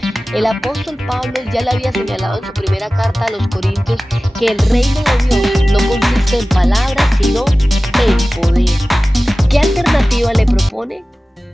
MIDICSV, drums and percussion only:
0, 0, Header, 1, 2, 480
1, 0, Start_track
1, 0, Tempo, 480000
1, 747, Time_signature, 4, 2, 24, 8
1, 10689, End_track
2, 0, Start_track
2, 0, Title_t, "Drums"
2, 156, Note_on_c, 9, 26, 64
2, 156, Note_on_c, 9, 42, 48
2, 256, Note_off_c, 9, 26, 0
2, 256, Note_off_c, 9, 42, 0
2, 267, Note_on_c, 9, 42, 62
2, 367, Note_off_c, 9, 42, 0
2, 636, Note_on_c, 9, 26, 70
2, 636, Note_on_c, 9, 42, 50
2, 736, Note_off_c, 9, 26, 0
2, 736, Note_off_c, 9, 42, 0
2, 747, Note_on_c, 9, 42, 55
2, 847, Note_off_c, 9, 42, 0
2, 876, Note_on_c, 9, 42, 31
2, 976, Note_off_c, 9, 42, 0
2, 1116, Note_on_c, 9, 42, 45
2, 1216, Note_off_c, 9, 42, 0
2, 1227, Note_on_c, 9, 42, 59
2, 1327, Note_off_c, 9, 42, 0
2, 1356, Note_on_c, 9, 26, 77
2, 1356, Note_on_c, 9, 42, 33
2, 1456, Note_off_c, 9, 26, 0
2, 1456, Note_off_c, 9, 42, 0
2, 1596, Note_on_c, 9, 42, 48
2, 1696, Note_off_c, 9, 42, 0
2, 1707, Note_on_c, 9, 42, 54
2, 1807, Note_off_c, 9, 42, 0
2, 1836, Note_on_c, 9, 42, 35
2, 1936, Note_off_c, 9, 42, 0
2, 1947, Note_on_c, 9, 26, 75
2, 2047, Note_off_c, 9, 26, 0
2, 2076, Note_on_c, 9, 42, 47
2, 2176, Note_off_c, 9, 42, 0
2, 2187, Note_on_c, 9, 42, 63
2, 2287, Note_off_c, 9, 42, 0
2, 2556, Note_on_c, 9, 42, 49
2, 2656, Note_off_c, 9, 42, 0
2, 2667, Note_on_c, 9, 42, 57
2, 2767, Note_off_c, 9, 42, 0
2, 2796, Note_on_c, 9, 42, 31
2, 2896, Note_off_c, 9, 42, 0
2, 3036, Note_on_c, 9, 42, 45
2, 3136, Note_off_c, 9, 42, 0
2, 3148, Note_on_c, 9, 42, 60
2, 3248, Note_off_c, 9, 42, 0
2, 3276, Note_on_c, 9, 26, 78
2, 3276, Note_on_c, 9, 42, 33
2, 3376, Note_off_c, 9, 26, 0
2, 3376, Note_off_c, 9, 42, 0
2, 3516, Note_on_c, 9, 42, 47
2, 3616, Note_off_c, 9, 42, 0
2, 3627, Note_on_c, 9, 42, 59
2, 3727, Note_off_c, 9, 42, 0
2, 3756, Note_on_c, 9, 42, 35
2, 3856, Note_off_c, 9, 42, 0
2, 3995, Note_on_c, 9, 26, 64
2, 3995, Note_on_c, 9, 42, 45
2, 4095, Note_off_c, 9, 26, 0
2, 4095, Note_off_c, 9, 42, 0
2, 4108, Note_on_c, 9, 42, 59
2, 4208, Note_off_c, 9, 42, 0
2, 4476, Note_on_c, 9, 26, 81
2, 4476, Note_on_c, 9, 42, 46
2, 4576, Note_off_c, 9, 26, 0
2, 4576, Note_off_c, 9, 42, 0
2, 4587, Note_on_c, 9, 42, 65
2, 4587, Note_on_c, 9, 49, 94
2, 4588, Note_on_c, 9, 36, 117
2, 4593, Note_on_c, 9, 82, 42
2, 4687, Note_off_c, 9, 42, 0
2, 4687, Note_off_c, 9, 49, 0
2, 4688, Note_off_c, 9, 36, 0
2, 4693, Note_off_c, 9, 82, 0
2, 4716, Note_on_c, 9, 42, 35
2, 4716, Note_on_c, 9, 63, 64
2, 4816, Note_off_c, 9, 42, 0
2, 4816, Note_off_c, 9, 63, 0
2, 4827, Note_on_c, 9, 46, 109
2, 4833, Note_on_c, 9, 82, 81
2, 4927, Note_off_c, 9, 46, 0
2, 4933, Note_off_c, 9, 82, 0
2, 4956, Note_on_c, 9, 42, 55
2, 4962, Note_on_c, 9, 82, 34
2, 5056, Note_off_c, 9, 42, 0
2, 5062, Note_off_c, 9, 82, 0
2, 5068, Note_on_c, 9, 36, 102
2, 5068, Note_on_c, 9, 42, 66
2, 5070, Note_on_c, 9, 39, 115
2, 5074, Note_on_c, 9, 82, 43
2, 5168, Note_off_c, 9, 36, 0
2, 5168, Note_off_c, 9, 42, 0
2, 5170, Note_off_c, 9, 39, 0
2, 5174, Note_off_c, 9, 82, 0
2, 5197, Note_on_c, 9, 26, 74
2, 5203, Note_on_c, 9, 82, 30
2, 5297, Note_off_c, 9, 26, 0
2, 5303, Note_off_c, 9, 82, 0
2, 5308, Note_on_c, 9, 46, 100
2, 5308, Note_on_c, 9, 63, 43
2, 5315, Note_on_c, 9, 82, 86
2, 5408, Note_off_c, 9, 46, 0
2, 5408, Note_off_c, 9, 63, 0
2, 5415, Note_off_c, 9, 82, 0
2, 5437, Note_on_c, 9, 38, 64
2, 5437, Note_on_c, 9, 42, 58
2, 5444, Note_on_c, 9, 82, 33
2, 5537, Note_off_c, 9, 38, 0
2, 5537, Note_off_c, 9, 42, 0
2, 5544, Note_off_c, 9, 82, 0
2, 5548, Note_on_c, 9, 36, 124
2, 5549, Note_on_c, 9, 42, 66
2, 5555, Note_on_c, 9, 82, 41
2, 5648, Note_off_c, 9, 36, 0
2, 5649, Note_off_c, 9, 42, 0
2, 5655, Note_off_c, 9, 82, 0
2, 5677, Note_on_c, 9, 42, 40
2, 5683, Note_on_c, 9, 82, 32
2, 5777, Note_off_c, 9, 42, 0
2, 5783, Note_off_c, 9, 82, 0
2, 5788, Note_on_c, 9, 26, 74
2, 5788, Note_on_c, 9, 38, 37
2, 5788, Note_on_c, 9, 46, 106
2, 5794, Note_on_c, 9, 82, 74
2, 5888, Note_off_c, 9, 26, 0
2, 5888, Note_off_c, 9, 38, 0
2, 5888, Note_off_c, 9, 46, 0
2, 5894, Note_off_c, 9, 82, 0
2, 5917, Note_on_c, 9, 42, 54
2, 5923, Note_on_c, 9, 82, 32
2, 6017, Note_off_c, 9, 42, 0
2, 6023, Note_off_c, 9, 82, 0
2, 6028, Note_on_c, 9, 42, 72
2, 6028, Note_on_c, 9, 63, 66
2, 6029, Note_on_c, 9, 36, 99
2, 6030, Note_on_c, 9, 39, 127
2, 6034, Note_on_c, 9, 82, 45
2, 6128, Note_off_c, 9, 42, 0
2, 6128, Note_off_c, 9, 63, 0
2, 6129, Note_off_c, 9, 36, 0
2, 6130, Note_off_c, 9, 39, 0
2, 6134, Note_off_c, 9, 82, 0
2, 6156, Note_on_c, 9, 38, 68
2, 6156, Note_on_c, 9, 42, 41
2, 6256, Note_off_c, 9, 38, 0
2, 6256, Note_off_c, 9, 42, 0
2, 6268, Note_on_c, 9, 46, 95
2, 6274, Note_on_c, 9, 82, 83
2, 6368, Note_off_c, 9, 46, 0
2, 6374, Note_off_c, 9, 82, 0
2, 6397, Note_on_c, 9, 42, 53
2, 6403, Note_on_c, 9, 82, 33
2, 6497, Note_off_c, 9, 42, 0
2, 6503, Note_off_c, 9, 82, 0
2, 6508, Note_on_c, 9, 42, 64
2, 6509, Note_on_c, 9, 36, 123
2, 6514, Note_on_c, 9, 82, 44
2, 6608, Note_off_c, 9, 42, 0
2, 6609, Note_off_c, 9, 36, 0
2, 6614, Note_off_c, 9, 82, 0
2, 6637, Note_on_c, 9, 42, 36
2, 6637, Note_on_c, 9, 63, 62
2, 6737, Note_off_c, 9, 42, 0
2, 6737, Note_off_c, 9, 63, 0
2, 6748, Note_on_c, 9, 46, 115
2, 6755, Note_on_c, 9, 82, 83
2, 6848, Note_off_c, 9, 46, 0
2, 6855, Note_off_c, 9, 82, 0
2, 6877, Note_on_c, 9, 42, 53
2, 6883, Note_on_c, 9, 82, 34
2, 6977, Note_off_c, 9, 42, 0
2, 6983, Note_off_c, 9, 82, 0
2, 6988, Note_on_c, 9, 42, 63
2, 6989, Note_on_c, 9, 36, 111
2, 6990, Note_on_c, 9, 39, 127
2, 6995, Note_on_c, 9, 82, 40
2, 7088, Note_off_c, 9, 42, 0
2, 7089, Note_off_c, 9, 36, 0
2, 7090, Note_off_c, 9, 39, 0
2, 7095, Note_off_c, 9, 82, 0
2, 7117, Note_on_c, 9, 26, 79
2, 7117, Note_on_c, 9, 38, 36
2, 7123, Note_on_c, 9, 82, 31
2, 7217, Note_off_c, 9, 26, 0
2, 7217, Note_off_c, 9, 38, 0
2, 7223, Note_off_c, 9, 82, 0
2, 7228, Note_on_c, 9, 46, 101
2, 7235, Note_on_c, 9, 82, 82
2, 7328, Note_off_c, 9, 46, 0
2, 7335, Note_off_c, 9, 82, 0
2, 7356, Note_on_c, 9, 42, 57
2, 7362, Note_on_c, 9, 82, 34
2, 7456, Note_off_c, 9, 42, 0
2, 7462, Note_off_c, 9, 82, 0
2, 7468, Note_on_c, 9, 42, 63
2, 7469, Note_on_c, 9, 36, 126
2, 7474, Note_on_c, 9, 82, 43
2, 7568, Note_off_c, 9, 42, 0
2, 7569, Note_off_c, 9, 36, 0
2, 7574, Note_off_c, 9, 82, 0
2, 7597, Note_on_c, 9, 42, 39
2, 7603, Note_on_c, 9, 82, 32
2, 7697, Note_off_c, 9, 42, 0
2, 7703, Note_off_c, 9, 82, 0
2, 7709, Note_on_c, 9, 46, 107
2, 7715, Note_on_c, 9, 82, 77
2, 7809, Note_off_c, 9, 46, 0
2, 7815, Note_off_c, 9, 82, 0
2, 7837, Note_on_c, 9, 26, 64
2, 7837, Note_on_c, 9, 42, 53
2, 7843, Note_on_c, 9, 82, 33
2, 7937, Note_off_c, 9, 26, 0
2, 7937, Note_off_c, 9, 42, 0
2, 7943, Note_off_c, 9, 82, 0
2, 7948, Note_on_c, 9, 42, 67
2, 7948, Note_on_c, 9, 63, 62
2, 7949, Note_on_c, 9, 36, 108
2, 7950, Note_on_c, 9, 39, 126
2, 7955, Note_on_c, 9, 82, 43
2, 8048, Note_off_c, 9, 42, 0
2, 8048, Note_off_c, 9, 63, 0
2, 8049, Note_off_c, 9, 36, 0
2, 8051, Note_off_c, 9, 39, 0
2, 8055, Note_off_c, 9, 82, 0
2, 8077, Note_on_c, 9, 38, 67
2, 8077, Note_on_c, 9, 42, 42
2, 8177, Note_off_c, 9, 38, 0
2, 8177, Note_off_c, 9, 42, 0
2, 8189, Note_on_c, 9, 46, 104
2, 8195, Note_on_c, 9, 82, 79
2, 8289, Note_off_c, 9, 46, 0
2, 8295, Note_off_c, 9, 82, 0
2, 8317, Note_on_c, 9, 26, 77
2, 8317, Note_on_c, 9, 42, 55
2, 8323, Note_on_c, 9, 82, 34
2, 8417, Note_off_c, 9, 26, 0
2, 8417, Note_off_c, 9, 42, 0
2, 8423, Note_off_c, 9, 82, 0
2, 8428, Note_on_c, 9, 42, 58
2, 8429, Note_on_c, 9, 36, 122
2, 8435, Note_on_c, 9, 82, 39
2, 8528, Note_off_c, 9, 42, 0
2, 8529, Note_off_c, 9, 36, 0
2, 8535, Note_off_c, 9, 82, 0
2, 8557, Note_on_c, 9, 42, 35
2, 8557, Note_on_c, 9, 63, 60
2, 8657, Note_off_c, 9, 42, 0
2, 8657, Note_off_c, 9, 63, 0
2, 8669, Note_on_c, 9, 46, 115
2, 8675, Note_on_c, 9, 82, 76
2, 8769, Note_off_c, 9, 46, 0
2, 8775, Note_off_c, 9, 82, 0
2, 8797, Note_on_c, 9, 42, 49
2, 8804, Note_on_c, 9, 82, 31
2, 8897, Note_off_c, 9, 42, 0
2, 8904, Note_off_c, 9, 82, 0
2, 8908, Note_on_c, 9, 36, 111
2, 8910, Note_on_c, 9, 42, 60
2, 8912, Note_on_c, 9, 39, 119
2, 8916, Note_on_c, 9, 82, 43
2, 9008, Note_off_c, 9, 36, 0
2, 9010, Note_off_c, 9, 42, 0
2, 9012, Note_off_c, 9, 39, 0
2, 9016, Note_off_c, 9, 82, 0
2, 9037, Note_on_c, 9, 26, 80
2, 9043, Note_on_c, 9, 82, 29
2, 9137, Note_off_c, 9, 26, 0
2, 9143, Note_off_c, 9, 82, 0
2, 9148, Note_on_c, 9, 46, 109
2, 9148, Note_on_c, 9, 63, 43
2, 9154, Note_on_c, 9, 82, 77
2, 9248, Note_off_c, 9, 46, 0
2, 9248, Note_off_c, 9, 63, 0
2, 9254, Note_off_c, 9, 82, 0
2, 9277, Note_on_c, 9, 38, 67
2, 9277, Note_on_c, 9, 42, 52
2, 9283, Note_on_c, 9, 82, 32
2, 9377, Note_off_c, 9, 38, 0
2, 9377, Note_off_c, 9, 42, 0
2, 9383, Note_off_c, 9, 82, 0
2, 9388, Note_on_c, 9, 36, 126
2, 9388, Note_on_c, 9, 42, 64
2, 9394, Note_on_c, 9, 82, 42
2, 9488, Note_off_c, 9, 36, 0
2, 9488, Note_off_c, 9, 42, 0
2, 9494, Note_off_c, 9, 82, 0
2, 9517, Note_on_c, 9, 42, 38
2, 9523, Note_on_c, 9, 82, 31
2, 9617, Note_off_c, 9, 42, 0
2, 9623, Note_off_c, 9, 82, 0
2, 9628, Note_on_c, 9, 26, 85
2, 9628, Note_on_c, 9, 38, 38
2, 9628, Note_on_c, 9, 46, 107
2, 9634, Note_on_c, 9, 82, 74
2, 9728, Note_off_c, 9, 26, 0
2, 9728, Note_off_c, 9, 38, 0
2, 9728, Note_off_c, 9, 46, 0
2, 9734, Note_off_c, 9, 82, 0
2, 9757, Note_on_c, 9, 42, 52
2, 9763, Note_on_c, 9, 82, 32
2, 9857, Note_off_c, 9, 42, 0
2, 9863, Note_off_c, 9, 82, 0
2, 9868, Note_on_c, 9, 36, 110
2, 9868, Note_on_c, 9, 42, 61
2, 9868, Note_on_c, 9, 63, 60
2, 9870, Note_on_c, 9, 39, 118
2, 9874, Note_on_c, 9, 82, 43
2, 9968, Note_off_c, 9, 36, 0
2, 9968, Note_off_c, 9, 42, 0
2, 9968, Note_off_c, 9, 63, 0
2, 9970, Note_off_c, 9, 39, 0
2, 9974, Note_off_c, 9, 82, 0
2, 9996, Note_on_c, 9, 38, 67
2, 9996, Note_on_c, 9, 42, 37
2, 10096, Note_off_c, 9, 38, 0
2, 10096, Note_off_c, 9, 42, 0
2, 10108, Note_on_c, 9, 46, 104
2, 10114, Note_on_c, 9, 82, 75
2, 10208, Note_off_c, 9, 46, 0
2, 10214, Note_off_c, 9, 82, 0
2, 10236, Note_on_c, 9, 42, 53
2, 10242, Note_on_c, 9, 82, 32
2, 10336, Note_off_c, 9, 42, 0
2, 10342, Note_off_c, 9, 82, 0
2, 10348, Note_on_c, 9, 36, 118
2, 10348, Note_on_c, 9, 42, 57
2, 10355, Note_on_c, 9, 82, 44
2, 10448, Note_off_c, 9, 36, 0
2, 10448, Note_off_c, 9, 42, 0
2, 10455, Note_off_c, 9, 82, 0
2, 10476, Note_on_c, 9, 42, 34
2, 10476, Note_on_c, 9, 63, 58
2, 10576, Note_off_c, 9, 42, 0
2, 10576, Note_off_c, 9, 63, 0
2, 10588, Note_on_c, 9, 46, 121
2, 10594, Note_on_c, 9, 82, 77
2, 10688, Note_off_c, 9, 46, 0
2, 10689, Note_off_c, 9, 82, 0
2, 10689, End_track
0, 0, End_of_file